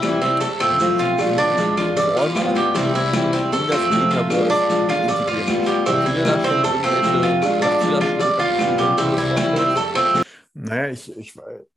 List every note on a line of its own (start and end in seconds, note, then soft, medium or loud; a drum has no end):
0.00 0.10 C2 loud
0.00 0.21 C3 medium
0.00 0.21 E3 medium
0.00 0.21 G3 medium
0.00 0.22 C4 medium
0.00 0.21 E4 medium
0.00 cowbell medium
0.00 high conga medium
0.00 short guiro medium
0.00 claves medium
0.00 maracas medium
0.04 0.20 E4 medium
0.12 0.40 C2 loud
0.22 0.41 G3 soft
0.22 0.40 C4 medium
0.22 0.41 C4 medium
0.22 0.40 E4 medium
0.22 short guiro medium
0.22 maracas soft
0.41 0.69 F2 medium
0.41 0.60 A4 medium
0.41 muted steel-string acoustic guitar stroke medium
0.41 cowbell loud
0.41 high conga soft
0.41 long guiro medium
0.41 maracas medium
0.60 0.80 A3 soft
0.60 0.98 C4 medium
0.60 0.80 C4 soft
0.60 0.79 F4 soft
0.60 cowbell medium
0.60 high conga soft
0.60 claves medium
0.60 maracas soft
0.70 0.91 F2 medium
0.79 1.18 C3 medium
0.79 1.18 F3 medium
0.79 1.19 A3 medium
0.79 1.19 C4 medium
0.79 1.19 F4 medium
0.79 cowbell medium
0.79 high conga medium
0.79 short guiro medium
0.79 maracas medium
0.89 1.17 B1 loud
0.99 1.37 F4 medium
0.99 short guiro medium
0.99 maracas soft
1.18 1.37 A#1 loud
1.18 1.38 F3 medium
1.18 1.38 G#3 medium
1.18 1.38 D4 medium
1.18 1.37 F4 medium
1.18 cowbell loud
1.18 high conga soft
1.18 long guiro medium
1.18 claves medium
1.18 maracas medium
1.38 1.66 A#1 loud
1.38 1.57 G#3 soft
1.38 1.76 D4 medium
1.38 1.58 D4 soft
1.38 1.57 F4 medium
1.38 high conga soft
1.38 maracas soft
1.57 1.76 F3 medium
1.57 1.77 G#3 medium
1.57 1.77 D4 medium
1.57 1.76 F4 medium
1.57 cowbell medium
1.57 high conga medium
1.57 short guiro medium
1.57 maracas medium
1.67 1.95 D2 loud
1.77 1.96 G#3 soft
1.77 1.96 D4 soft
1.77 1.96 F4 medium
1.77 high conga soft
1.77 low conga medium
1.77 short guiro medium
1.77 claves medium
1.77 maracas soft
1.96 2.24 G1 loud
1.96 2.16 D5 medium
1.96 muted steel-string acoustic guitar stroke medium
1.96 cowbell loud
1.96 high conga soft
1.96 low conga medium
1.96 long guiro medium
1.96 maracas medium
2.16 2.36 B3 soft
2.16 2.35 F4 soft
2.16 2.54 F4 medium
2.16 high conga soft
2.16 maracas soft
2.25 2.44 G1 medium
2.35 2.74 G3 medium
2.35 2.74 B3 medium
2.35 2.75 F4 medium
2.35 cowbell medium
2.35 high conga medium
2.35 short guiro medium
2.35 claves medium
2.35 maracas medium
2.45 2.73 G1 loud
2.55 2.75 G4 medium
2.55 cowbell medium
2.55 high conga medium
2.55 short guiro medium
2.55 maracas soft
2.74 2.93 C2 loud
2.74 2.93 C3 medium
2.74 2.94 E3 medium
2.74 2.94 G3 medium
2.74 2.94 C4 medium
2.74 2.93 E4 medium
2.74 cowbell loud
2.74 high conga soft
2.74 long guiro medium
2.74 maracas medium
2.93 3.21 C2 loud
2.93 3.14 G3 soft
2.93 3.13 C4 soft
2.93 3.13 E4 medium
2.93 3.32 E4 medium
2.93 high conga soft
2.93 maracas soft
3.13 3.32 C3 medium
3.13 3.32 E3 medium
3.13 3.33 G3 medium
3.13 3.33 C4 medium
3.13 3.31 E4 medium
3.13 cowbell medium
3.13 high conga loud
3.13 short guiro medium
3.13 claves medium
3.13 maracas medium
3.23 3.51 C2 medium
3.33 3.52 G3 soft
3.33 3.52 C4 medium
3.33 3.52 C4 soft
3.33 3.51 E4 medium
3.33 short guiro medium
3.33 maracas soft
3.52 3.80 F2 medium
3.52 3.72 A4 medium
3.52 muted steel-string acoustic guitar stroke medium
3.52 cowbell loud
3.52 high conga soft
3.52 long guiro medium
3.52 maracas medium
3.72 3.91 A3 soft
3.72 4.10 C4 medium
3.72 3.91 C4 soft
3.72 3.90 F4 medium
3.72 cowbell medium
3.72 high conga soft
3.72 claves medium
3.72 maracas soft
3.81 4.00 F2 medium
3.91 4.29 C3 medium
3.91 4.29 F3 medium
3.91 4.30 A3 medium
3.91 4.30 C4 medium
3.91 4.31 F4 medium
3.91 cowbell medium
3.91 high conga medium
3.91 short guiro medium
3.91 maracas medium
4.01 4.29 F2 loud
4.11 4.49 F4 medium
4.11 short guiro medium
4.11 maracas soft
4.30 4.49 A#1 loud
4.30 4.49 F3 medium
4.30 4.49 G#3 medium
4.30 4.50 D4 medium
4.30 4.49 F4 medium
4.30 cowbell loud
4.30 long guiro medium
4.30 claves medium
4.30 maracas medium
4.49 4.77 A#1 loud
4.49 4.69 G#3 soft
4.49 4.87 D4 medium
4.49 4.69 D4 soft
4.49 4.69 F4 soft
4.49 high conga soft
4.49 maracas soft
4.69 4.88 F3 medium
4.69 4.88 G#3 medium
4.69 4.89 D4 medium
4.69 4.87 F4 medium
4.69 cowbell medium
4.69 high conga medium
4.69 short guiro medium
4.69 maracas medium
4.79 5.06 A#1 loud
4.89 5.08 G#3 soft
4.89 5.08 D4 medium
4.89 5.07 F4 soft
4.89 5.08 F4 medium
4.89 high conga soft
4.89 low conga medium
4.89 short guiro medium
4.89 claves medium
4.89 maracas soft
5.07 5.26 G1 medium
5.07 5.27 D5 medium
5.07 muted steel-string acoustic guitar stroke medium
5.07 cowbell loud
5.07 high conga soft
5.07 low conga medium
5.07 long guiro medium
5.07 maracas medium
5.27 5.45 F2 medium
5.27 5.48 B3 soft
5.27 5.65 F4 medium
5.27 5.47 F4 medium
5.27 high conga soft
5.27 maracas soft
5.47 5.65 E2 medium
5.47 5.86 G3 medium
5.47 5.86 B3 medium
5.47 5.87 F4 medium
5.47 cowbell medium
5.47 high conga medium
5.47 short guiro medium
5.47 claves medium
5.47 maracas medium
5.66 5.84 D2 medium
5.66 5.85 G4 medium
5.66 cowbell medium
5.66 short guiro medium
5.66 maracas soft
5.86 6.05 C2 loud
5.86 6.05 C3 medium
5.86 6.05 E3 medium
5.86 6.06 G3 medium
5.86 6.05 C4 medium
5.86 6.06 C4 medium
5.86 6.05 E4 medium
5.86 cowbell loud
5.86 high conga soft
5.86 long guiro medium
5.86 maracas medium
6.05 6.33 C2 loud
6.05 6.26 G3 soft
6.05 6.25 C4 soft
6.05 6.43 E4 medium
6.05 6.25 E4 medium
6.05 high conga soft
6.05 maracas soft
6.25 6.44 C3 medium
6.25 6.44 E3 medium
6.25 6.45 G3 medium
6.25 6.45 C4 medium
6.25 6.45 E4 medium
6.25 cowbell medium
6.25 high conga loud
6.25 short guiro medium
6.25 claves medium
6.25 maracas medium
6.35 6.62 C2 loud
6.44 6.63 C4 medium
6.44 6.64 C4 soft
6.44 6.64 E4 medium
6.44 short guiro medium
6.44 maracas soft
6.49 6.65 G3 soft
6.64 6.92 F2 medium
6.64 6.83 A4 medium
6.64 muted steel-string acoustic guitar stroke medium
6.64 cowbell loud
6.64 high conga soft
6.64 long guiro medium
6.64 maracas medium
6.83 7.04 A3 soft
6.83 7.21 C4 medium
6.83 7.03 C4 soft
6.83 7.03 F4 soft
6.83 cowbell medium
6.83 high conga soft
6.83 claves medium
6.83 maracas soft
6.93 7.12 F2 medium
7.03 7.42 C3 medium
7.03 7.42 F3 medium
7.03 7.42 A3 medium
7.03 7.43 C4 medium
7.03 7.43 F4 medium
7.03 cowbell medium
7.03 high conga medium
7.03 short guiro medium
7.03 maracas medium
7.13 7.41 F2 loud
7.22 7.60 F4 medium
7.22 short guiro medium
7.22 maracas soft
7.42 7.60 A#1 medium
7.42 7.61 F3 medium
7.42 7.61 G#3 medium
7.42 7.62 D4 medium
7.42 7.61 F4 medium
7.42 cowbell loud
7.42 high conga soft
7.42 long guiro medium
7.42 claves medium
7.42 maracas medium
7.62 7.89 A#1 loud
7.62 7.81 G#3 soft
7.62 7.99 D4 loud
7.62 7.81 D4 medium
7.62 7.80 F4 medium
7.62 high conga soft
7.62 maracas soft
7.81 8.00 F3 medium
7.81 8.01 G#3 medium
7.81 8.01 D4 medium
7.81 8.00 F4 medium
7.81 cowbell medium
7.81 high conga medium
7.81 short guiro medium
7.81 maracas medium
7.90 8.18 D2 medium
8.00 8.21 G#3 soft
8.00 8.20 D4 soft
8.00 8.20 F4 medium
8.00 8.20 F4 soft
8.00 high conga soft
8.00 low conga medium
8.00 short guiro medium
8.00 claves medium
8.00 maracas soft
8.19 8.47 G1 loud
8.19 8.39 D5 medium
8.19 muted steel-string acoustic guitar stroke medium
8.19 cowbell loud
8.19 high conga soft
8.19 low conga medium
8.19 long guiro medium
8.19 maracas medium
8.39 8.59 B3 soft
8.39 8.77 F4 medium
8.39 8.58 F4 medium
8.39 high conga soft
8.39 maracas soft
8.48 8.70 G1 medium
8.58 8.97 G3 medium
8.58 8.98 B3 medium
8.58 8.98 F4 medium
8.58 cowbell medium
8.58 high conga medium
8.58 short guiro medium
8.58 claves medium
8.58 maracas medium
8.69 8.96 B1 loud
8.78 8.97 G4 medium
8.78 cowbell medium
8.78 short guiro medium
8.78 maracas soft
8.97 9.16 C2 loud
8.97 9.16 C3 medium
8.97 9.17 E3 medium
8.97 9.17 G3 medium
8.97 9.17 C4 medium
8.97 9.16 E4 medium
8.97 cowbell loud
8.97 high conga soft
8.97 long guiro medium
8.97 maracas medium
9.17 9.45 C2 loud
9.17 9.37 G3 soft
9.17 9.37 C4 soft
9.17 9.36 E4 soft
9.17 9.55 E4 medium
9.17 high conga soft
9.17 maracas soft
9.36 9.55 C3 medium
9.36 9.56 E3 medium
9.36 9.56 G3 medium
9.36 9.56 C4 medium
9.36 9.55 E4 medium
9.36 cowbell medium
9.36 high conga loud
9.36 short guiro medium
9.36 claves medium
9.36 maracas medium
9.46 9.74 C2 loud
9.56 9.75 G3 soft
9.56 9.75 C4 medium
9.56 9.74 C4 medium
9.56 9.75 E4 medium
9.56 short guiro medium
9.56 maracas soft
9.74 10.03 F2 medium
9.74 9.95 A4 medium
9.74 muted steel-string acoustic guitar stroke medium
9.74 cowbell loud
9.74 high conga soft
9.74 long guiro medium
9.74 maracas medium
9.94 10.14 A3 soft
9.94 10.23 C4 medium
9.94 10.14 C4 soft
9.94 10.13 F4 soft
9.94 cowbell medium
9.94 high conga soft
9.94 claves medium
9.94 maracas soft
10.05 10.23 F2 medium
10.14 10.23 C3 medium
10.14 10.23 F3 medium
10.14 10.23 A3 medium
10.14 10.23 C4 medium
10.14 10.23 F4 medium
10.14 cowbell medium
10.14 high conga medium
10.14 short guiro medium
10.14 maracas medium